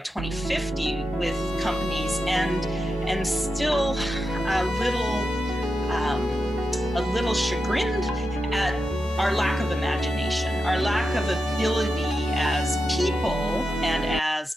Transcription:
0.17 F#1 E3 A3 C#4 F#4
0.31 F#3
0.45 E4
0.58 A3
0.72 C#4
0.86 F#4
0.99 A3
1.13 E4
1.26 C#4 C#5
1.40 F#3
1.54 E4
1.68 A3
1.81 E3
1.95 C#4
2.08 A3
2.22 E4
2.36 E3 B4
2.49 F#3
2.63 E4 A4
2.77 A3
2.90 C#4
3.04 F#4
3.17 A3
3.31 E4
3.44 C#4
3.58 F#3
3.72 E4, low woodblock
3.86 A3
3.99 E3
4.12 C#4
4.26 A3 B4
4.40 E4
4.53 B1 D3 F#3 B3
4.67 A3
4.80 F#4
4.94 B3
5.08 D4
5.21 A4
5.35 B3
5.49 F#4
5.63 D4 G#4
5.76 A3
5.90 F#4
6.03 B3
6.17 F#3
6.31 D4
6.45 B3
6.58 F#4
6.71 F#3 A4 G#5
6.85 A3
6.99 F#4 B4
7.13 B3
7.27 D4
7.41 A4
7.54 B3
7.68 F#4
7.81 D4
7.95 A3
8.09 D4, low woodblock
8.23 A3
8.36 D4
8.49 A4
8.56 D5
8.63 D4 C#5
8.77 D4
8.90 D2 F#3 F#4 A4
9.04 A3
9.18 F#4
9.31 C#4
9.45 D4
9.59 A4
9.72 C#4
9.86 F#4
9.99 D4 E5
10.13 A3
10.27 F#4
10.41 C#4
10.54 F#3
10.68 D4
10.81 C#4 D5
10.95 F#4
11.09 F#3
11.22 A3
11.36 F#4
11.49 C#4
11.63 D4
11.77 A4
11.90 C#4
12.04 F#4
12.11 G#5
12.18 D4 F#5
12.31 A3
12.45 F#4, low woodblock
12.59 C#4
12.72 F#3
12.86 D4
13.00 C#4 B4
13.13 F#4
13.27 E1 E3 G#3 B3 E4, riser
13.41 G#3
13.54 E4
13.68 B3
13.81 D4
13.95 G#4
14.09 B3

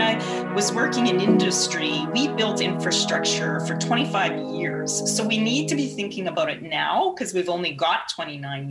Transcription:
Already playing: D#3 F#3 B3 D#4 F#4
1.28 F#3 B3 D#4 F#4
1.86 E3 G#3 G#4
4.19 D#3 G#3 C4 G#4

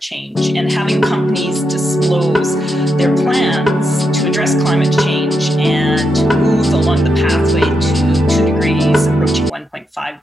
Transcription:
0.35 D3 F#3 A3 C#4 F#4 A4, shaker
0.70 shaker
0.86 D3 F#3 A3 C#4, shaker
0.91 F#4
1.03 cross-stick, shaker
1.36 shaker
1.55 shaker
1.69 shaker
1.99 D3 F#3 A3 C#4, shaker
2.03 F#4
2.21 shaker
2.35 cross-stick, shaker
2.68 shaker
2.87 shaker
2.99 D3 F#3 A3 C#4 F#4, shaker
3.34 shaker
3.50 D3 F#3 A3 C#4, shaker
3.54 F#4
3.66 cross-stick, shaker
4.00 shaker
4.18 shaker
4.33 shaker
4.63 D3 F#3 A3 C#4, shaker
4.67 F#4
4.84 shaker
4.98 cross-stick, shaker
5.31 shaker
5.50 shaker
5.63 E2 D3 G3 A3 B3 E4 G4, shaker
5.98 shaker
6.14 D3 G3 A3 B3, shaker
6.18 E4
6.30 cross-stick, shaker
6.64 shaker
6.82 shaker
6.97 shaker
7.27 D3 G3 A3 B3, shaker
7.31 E4
7.49 shaker
7.62 cross-stick, shaker
7.96 shaker
8.15 shaker
8.27 D3 G3 A3 B3 E4 F#4, shaker
8.62 shaker
8.78 D3 G3 A3 B3 E4, shaker
8.94 cross-stick, shaker
9.28 shaker
9.46 shaker

